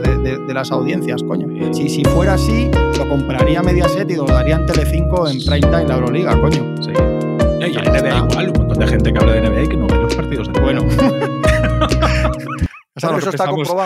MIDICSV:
0, 0, Header, 1, 6, 480
1, 0, Start_track
1, 0, Key_signature, -5, "major"
1, 0, Tempo, 895522
1, 1097, Time_signature, 4, 2, 24, 8
1, 6787, End_track
2, 0, Start_track
2, 0, Title_t, "Grand piano"
2, 0, Program_c, 0, 0
2, 40, Note_on_c, 0, 68, 62
2, 839, Note_off_c, 0, 68, 0
2, 1103, Note_on_c, 0, 73, 85
2, 1476, Note_on_c, 0, 70, 93
2, 1486, Note_off_c, 0, 73, 0
2, 1798, Note_off_c, 0, 70, 0
2, 1818, Note_on_c, 0, 72, 90
2, 2059, Note_on_c, 0, 73, 101
2, 2065, Note_off_c, 0, 72, 0
2, 2113, Note_off_c, 0, 73, 0
2, 2302, Note_on_c, 0, 75, 104
2, 2758, Note_off_c, 0, 75, 0
2, 3016, Note_on_c, 0, 74, 92
2, 3389, Note_on_c, 0, 70, 80
2, 3403, Note_off_c, 0, 74, 0
2, 3723, Note_on_c, 0, 72, 85
2, 3746, Note_off_c, 0, 70, 0
2, 3963, Note_on_c, 0, 74, 100
2, 3978, Note_off_c, 0, 72, 0
2, 4213, Note_on_c, 0, 75, 95
2, 4218, Note_off_c, 0, 74, 0
2, 4673, Note_off_c, 0, 75, 0
2, 4908, Note_on_c, 0, 72, 65
2, 4939, Note_off_c, 0, 72, 0
2, 4941, Note_on_c, 0, 73, 88
2, 5314, Note_on_c, 0, 70, 83
2, 5325, Note_off_c, 0, 73, 0
2, 5637, Note_off_c, 0, 70, 0
2, 5651, Note_on_c, 0, 71, 90
2, 5888, Note_on_c, 0, 73, 97
2, 5901, Note_off_c, 0, 71, 0
2, 6115, Note_off_c, 0, 73, 0
2, 6129, Note_on_c, 0, 75, 110
2, 6592, Note_off_c, 0, 75, 0
2, 6787, End_track
3, 0, Start_track
3, 0, Title_t, "Tine electric piano"
3, 0, Program_c, 1, 4
3, 0, Control_c, 1, 64, 127
3, 0, Note_on_c, 1, 52, 77
3, 0, Note_on_c, 1, 59, 68
3, 0, Note_on_c, 1, 63, 73
3, 0, Note_on_c, 1, 66, 73
3, 0, Note_on_c, 1, 68, 91
3, 381, Note_off_c, 1, 52, 0
3, 381, Note_on_c, 1, 52, 66
3, 383, Note_off_c, 1, 59, 0
3, 383, Note_on_c, 1, 59, 56
3, 385, Note_off_c, 1, 63, 0
3, 385, Note_on_c, 1, 63, 59
3, 389, Note_off_c, 1, 66, 0
3, 389, Note_on_c, 1, 66, 56
3, 392, Note_off_c, 1, 68, 0
3, 392, Note_on_c, 1, 68, 71
3, 770, Note_off_c, 1, 52, 0
3, 772, Note_off_c, 1, 59, 0
3, 773, Note_off_c, 1, 63, 0
3, 774, Note_off_c, 1, 66, 0
3, 776, Note_off_c, 1, 68, 0
3, 858, Note_on_c, 1, 52, 69
3, 863, Note_on_c, 1, 59, 60
3, 864, Note_on_c, 1, 63, 63
3, 868, Note_on_c, 1, 66, 62
3, 870, Note_on_c, 1, 70, 71
3, 1053, Note_off_c, 1, 52, 0
3, 1056, Note_off_c, 1, 59, 0
3, 1056, Note_off_c, 1, 63, 0
3, 1058, Note_off_c, 1, 66, 0
3, 1059, Note_off_c, 1, 70, 0
3, 1097, Note_on_c, 1, 49, 85
3, 1101, Note_on_c, 1, 61, 84
3, 1103, Control_c, 1, 64, 0
3, 1106, Note_on_c, 1, 63, 80
3, 1108, Note_on_c, 1, 65, 75
3, 1110, Note_on_c, 1, 73, 95
3, 1197, Control_c, 1, 64, 127
3, 1676, Note_off_c, 1, 49, 0
3, 1679, Note_off_c, 1, 61, 0
3, 1681, Note_off_c, 1, 63, 0
3, 1682, Note_off_c, 1, 65, 0
3, 1683, Note_off_c, 1, 73, 0
3, 1819, Note_on_c, 1, 51, 75
3, 1821, Note_on_c, 1, 61, 70
3, 1824, Note_on_c, 1, 63, 67
3, 1827, Note_on_c, 1, 65, 66
3, 1830, Note_on_c, 1, 70, 76
3, 2581, Note_off_c, 1, 51, 0
3, 2582, Note_off_c, 1, 61, 0
3, 2583, Note_off_c, 1, 63, 0
3, 2585, Note_off_c, 1, 65, 0
3, 2586, Note_off_c, 1, 70, 0
3, 3020, Note_on_c, 1, 51, 86
3, 3024, Note_on_c, 1, 58, 76
3, 3025, Control_c, 1, 64, 0
3, 3027, Note_on_c, 1, 65, 82
3, 3028, Note_on_c, 1, 67, 78
3, 3031, Note_on_c, 1, 74, 95
3, 3116, Control_c, 1, 64, 127
3, 3598, Note_off_c, 1, 51, 0
3, 3600, Note_off_c, 1, 58, 0
3, 3602, Note_off_c, 1, 65, 0
3, 3602, Note_off_c, 1, 67, 0
3, 3603, Note_off_c, 1, 74, 0
3, 3741, Note_on_c, 1, 51, 75
3, 3742, Note_on_c, 1, 58, 68
3, 3743, Note_on_c, 1, 65, 68
3, 3749, Note_on_c, 1, 67, 65
3, 3751, Note_on_c, 1, 75, 81
3, 4130, Note_off_c, 1, 51, 0
3, 4131, Note_off_c, 1, 58, 0
3, 4132, Note_off_c, 1, 65, 0
3, 4134, Note_off_c, 1, 67, 0
3, 4136, Note_off_c, 1, 75, 0
3, 4224, Note_on_c, 1, 51, 70
3, 4224, Note_on_c, 1, 58, 62
3, 4227, Note_on_c, 1, 65, 63
3, 4230, Note_on_c, 1, 67, 63
3, 4234, Note_on_c, 1, 75, 82
3, 4612, Note_off_c, 1, 51, 0
3, 4612, Note_off_c, 1, 58, 0
3, 4614, Note_off_c, 1, 65, 0
3, 4615, Note_off_c, 1, 67, 0
3, 4617, Note_off_c, 1, 75, 0
3, 4700, Note_on_c, 1, 51, 67
3, 4705, Note_on_c, 1, 58, 61
3, 4708, Note_on_c, 1, 65, 59
3, 4709, Note_on_c, 1, 67, 60
3, 4712, Note_on_c, 1, 72, 70
3, 4894, Note_off_c, 1, 51, 0
3, 4897, Note_off_c, 1, 58, 0
3, 4898, Note_off_c, 1, 65, 0
3, 4899, Note_off_c, 1, 67, 0
3, 4900, Note_off_c, 1, 72, 0
3, 4938, Note_on_c, 1, 47, 89
3, 4942, Note_on_c, 1, 59, 83
3, 4945, Control_c, 1, 64, 0
3, 4945, Note_on_c, 1, 63, 83
3, 4947, Note_on_c, 1, 70, 83
3, 4950, Note_on_c, 1, 72, 78
3, 4983, Note_off_c, 1, 72, 0
3, 4983, Note_on_c, 1, 73, 98
3, 5050, Control_c, 1, 64, 127
3, 5517, Note_off_c, 1, 47, 0
3, 5519, Note_off_c, 1, 59, 0
3, 5520, Note_off_c, 1, 63, 0
3, 5522, Note_off_c, 1, 70, 0
3, 5539, Note_off_c, 1, 73, 0
3, 5658, Note_on_c, 1, 49, 77
3, 5662, Note_on_c, 1, 59, 66
3, 5664, Note_on_c, 1, 62, 54
3, 5666, Note_on_c, 1, 71, 68
3, 5670, Note_on_c, 1, 73, 82
3, 5698, Note_on_c, 1, 63, 69
3, 5700, Note_off_c, 1, 62, 0
3, 6420, Note_off_c, 1, 49, 0
3, 6422, Note_off_c, 1, 59, 0
3, 6424, Note_off_c, 1, 71, 0
3, 6426, Note_off_c, 1, 73, 0
3, 6440, Note_off_c, 1, 63, 0
3, 6787, End_track
4, 0, Start_track
4, 0, Title_t, "Fingered electric bass"
4, 0, Program_c, 2, 33
4, 32, Note_on_c, 2, 35, 78
4, 120, Note_off_c, 2, 35, 0
4, 1101, Note_on_c, 2, 37, 86
4, 1797, Note_off_c, 2, 37, 0
4, 1962, Note_on_c, 2, 36, 82
4, 2046, Note_off_c, 2, 36, 0
4, 2303, Note_on_c, 2, 36, 89
4, 2501, Note_off_c, 2, 36, 0
4, 2547, Note_on_c, 2, 37, 81
4, 2743, Note_off_c, 2, 37, 0
4, 2925, Note_on_c, 2, 40, 74
4, 3021, Note_off_c, 2, 40, 0
4, 3021, Note_on_c, 2, 39, 108
4, 3220, Note_off_c, 2, 39, 0
4, 3389, Note_on_c, 2, 38, 78
4, 3478, Note_off_c, 2, 38, 0
4, 4363, Note_on_c, 2, 34, 87
4, 4446, Note_off_c, 2, 34, 0
4, 4589, Note_on_c, 2, 34, 87
4, 4678, Note_off_c, 2, 34, 0
4, 4708, Note_on_c, 2, 36, 95
4, 4904, Note_off_c, 2, 36, 0
4, 4940, Note_on_c, 2, 35, 97
4, 5637, Note_off_c, 2, 35, 0
4, 5800, Note_on_c, 2, 34, 84
4, 5885, Note_off_c, 2, 34, 0
4, 6142, Note_on_c, 2, 34, 91
4, 6341, Note_off_c, 2, 34, 0
4, 6383, Note_on_c, 2, 35, 93
4, 6581, Note_off_c, 2, 35, 0
4, 6760, Note_on_c, 2, 41, 91
4, 6787, Note_off_c, 2, 41, 0
4, 6787, End_track
5, 0, Start_track
5, 0, Title_t, "Muted fingered electric bass strokes"
5, 1829, Note_on_c, 9, 29, 43
5, 1882, Note_off_c, 9, 29, 0
5, 4221, Note_on_c, 9, 29, 47
5, 4275, Note_off_c, 9, 29, 0
5, 5669, Note_on_c, 9, 29, 43
5, 5722, Note_off_c, 9, 29, 0
5, 6787, End_track
6, 0, Start_track
6, 0, Title_t, "Drums"
6, 26, Note_on_c, 9, 36, 91
6, 26, Note_on_c, 9, 42, 50
6, 79, Note_off_c, 9, 42, 0
6, 80, Note_off_c, 9, 36, 0
6, 1095, Note_on_c, 9, 42, 82
6, 1096, Note_on_c, 9, 49, 99
6, 1098, Note_on_c, 9, 36, 120
6, 1149, Note_off_c, 9, 42, 0
6, 1150, Note_off_c, 9, 49, 0
6, 1151, Note_off_c, 9, 36, 0
6, 1234, Note_on_c, 9, 42, 35
6, 1287, Note_off_c, 9, 42, 0
6, 1338, Note_on_c, 9, 42, 65
6, 1392, Note_off_c, 9, 42, 0
6, 1464, Note_on_c, 9, 36, 94
6, 1470, Note_on_c, 9, 42, 50
6, 1517, Note_off_c, 9, 36, 0
6, 1524, Note_off_c, 9, 42, 0
6, 1572, Note_on_c, 9, 42, 75
6, 1578, Note_on_c, 9, 26, 84
6, 1583, Note_on_c, 9, 38, 104
6, 1626, Note_off_c, 9, 42, 0
6, 1632, Note_off_c, 9, 26, 0
6, 1637, Note_off_c, 9, 38, 0
6, 1713, Note_on_c, 9, 42, 36
6, 1767, Note_off_c, 9, 42, 0
6, 1816, Note_on_c, 9, 42, 58
6, 1825, Note_on_c, 9, 36, 82
6, 1870, Note_off_c, 9, 42, 0
6, 1879, Note_off_c, 9, 36, 0
6, 1951, Note_on_c, 9, 42, 53
6, 2004, Note_off_c, 9, 42, 0
6, 2057, Note_on_c, 9, 42, 94
6, 2110, Note_off_c, 9, 42, 0
6, 2291, Note_on_c, 9, 42, 65
6, 2298, Note_on_c, 9, 36, 97
6, 2344, Note_off_c, 9, 42, 0
6, 2351, Note_off_c, 9, 36, 0
6, 2427, Note_on_c, 9, 42, 40
6, 2481, Note_off_c, 9, 42, 0
6, 2531, Note_on_c, 9, 42, 89
6, 2540, Note_on_c, 9, 26, 99
6, 2545, Note_on_c, 9, 38, 117
6, 2585, Note_off_c, 9, 42, 0
6, 2594, Note_off_c, 9, 26, 0
6, 2598, Note_off_c, 9, 38, 0
6, 2671, Note_on_c, 9, 42, 33
6, 2725, Note_off_c, 9, 42, 0
6, 2769, Note_on_c, 9, 42, 69
6, 2823, Note_off_c, 9, 42, 0
6, 2904, Note_on_c, 9, 42, 52
6, 2930, Note_on_c, 9, 38, 36
6, 2957, Note_off_c, 9, 42, 0
6, 2983, Note_off_c, 9, 38, 0
6, 3013, Note_on_c, 9, 42, 85
6, 3017, Note_on_c, 9, 36, 112
6, 3067, Note_off_c, 9, 42, 0
6, 3071, Note_off_c, 9, 36, 0
6, 3151, Note_on_c, 9, 42, 35
6, 3205, Note_off_c, 9, 42, 0
6, 3255, Note_on_c, 9, 42, 67
6, 3308, Note_off_c, 9, 42, 0
6, 3383, Note_on_c, 9, 36, 92
6, 3390, Note_on_c, 9, 42, 51
6, 3437, Note_off_c, 9, 36, 0
6, 3443, Note_off_c, 9, 42, 0
6, 3492, Note_on_c, 9, 42, 74
6, 3497, Note_on_c, 9, 26, 85
6, 3502, Note_on_c, 9, 38, 110
6, 3545, Note_off_c, 9, 42, 0
6, 3551, Note_off_c, 9, 26, 0
6, 3556, Note_off_c, 9, 38, 0
6, 3628, Note_on_c, 9, 42, 34
6, 3682, Note_off_c, 9, 42, 0
6, 3732, Note_on_c, 9, 42, 58
6, 3744, Note_on_c, 9, 36, 84
6, 3786, Note_off_c, 9, 42, 0
6, 3798, Note_off_c, 9, 36, 0
6, 3866, Note_on_c, 9, 42, 54
6, 3920, Note_off_c, 9, 42, 0
6, 3971, Note_on_c, 9, 36, 95
6, 3975, Note_on_c, 9, 42, 90
6, 4025, Note_off_c, 9, 36, 0
6, 4028, Note_off_c, 9, 42, 0
6, 4207, Note_on_c, 9, 42, 66
6, 4217, Note_on_c, 9, 36, 94
6, 4261, Note_off_c, 9, 42, 0
6, 4270, Note_off_c, 9, 36, 0
6, 4344, Note_on_c, 9, 42, 39
6, 4398, Note_off_c, 9, 42, 0
6, 4449, Note_on_c, 9, 42, 92
6, 4458, Note_on_c, 9, 26, 93
6, 4463, Note_on_c, 9, 38, 119
6, 4503, Note_off_c, 9, 42, 0
6, 4512, Note_off_c, 9, 26, 0
6, 4516, Note_off_c, 9, 38, 0
6, 4583, Note_on_c, 9, 36, 86
6, 4590, Note_on_c, 9, 42, 34
6, 4637, Note_off_c, 9, 36, 0
6, 4644, Note_off_c, 9, 42, 0
6, 4689, Note_on_c, 9, 42, 69
6, 4743, Note_off_c, 9, 42, 0
6, 4822, Note_on_c, 9, 42, 50
6, 4848, Note_on_c, 9, 38, 33
6, 4876, Note_off_c, 9, 42, 0
6, 4902, Note_off_c, 9, 38, 0
6, 4931, Note_on_c, 9, 42, 84
6, 4936, Note_on_c, 9, 36, 112
6, 4984, Note_off_c, 9, 42, 0
6, 4990, Note_off_c, 9, 36, 0
6, 5071, Note_on_c, 9, 42, 33
6, 5124, Note_off_c, 9, 42, 0
6, 5174, Note_on_c, 9, 42, 64
6, 5227, Note_off_c, 9, 42, 0
6, 5302, Note_on_c, 9, 36, 89
6, 5308, Note_on_c, 9, 42, 51
6, 5356, Note_off_c, 9, 36, 0
6, 5361, Note_off_c, 9, 42, 0
6, 5411, Note_on_c, 9, 42, 80
6, 5417, Note_on_c, 9, 26, 83
6, 5422, Note_on_c, 9, 38, 103
6, 5465, Note_off_c, 9, 42, 0
6, 5471, Note_off_c, 9, 26, 0
6, 5476, Note_off_c, 9, 38, 0
6, 5550, Note_on_c, 9, 42, 35
6, 5603, Note_off_c, 9, 42, 0
6, 5653, Note_on_c, 9, 42, 58
6, 5664, Note_on_c, 9, 36, 88
6, 5707, Note_off_c, 9, 42, 0
6, 5717, Note_off_c, 9, 36, 0
6, 5788, Note_on_c, 9, 42, 56
6, 5841, Note_off_c, 9, 42, 0
6, 5895, Note_on_c, 9, 42, 90
6, 5948, Note_off_c, 9, 42, 0
6, 6132, Note_on_c, 9, 42, 68
6, 6137, Note_on_c, 9, 36, 94
6, 6185, Note_off_c, 9, 42, 0
6, 6191, Note_off_c, 9, 36, 0
6, 6269, Note_on_c, 9, 42, 39
6, 6322, Note_off_c, 9, 42, 0
6, 6374, Note_on_c, 9, 42, 91
6, 6383, Note_on_c, 9, 26, 95
6, 6388, Note_on_c, 9, 38, 113
6, 6428, Note_off_c, 9, 42, 0
6, 6437, Note_off_c, 9, 26, 0
6, 6441, Note_off_c, 9, 38, 0
6, 6515, Note_on_c, 9, 42, 34
6, 6568, Note_off_c, 9, 42, 0
6, 6612, Note_on_c, 9, 42, 67
6, 6666, Note_off_c, 9, 42, 0
6, 6746, Note_on_c, 9, 42, 55
6, 6787, Note_off_c, 9, 42, 0
6, 6787, End_track
0, 0, End_of_file